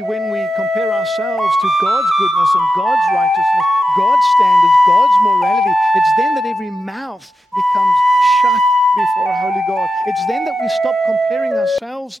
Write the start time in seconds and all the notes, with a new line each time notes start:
0.02 E5
1.39 C#6
1.63 D6
1.86 E6
2.11 D6
2.34 C#6
2.59 B5
2.84 A5
3.08 G5
3.36 A5
3.60 C#6
3.82 B5
5.42 G5
5.67 A5
7.53 B5
8.99 A5
9.26 F#5
9.49 G5
9.77 A5
10.05 G5
10.31 F#5
10.60 E5
11.51 C#5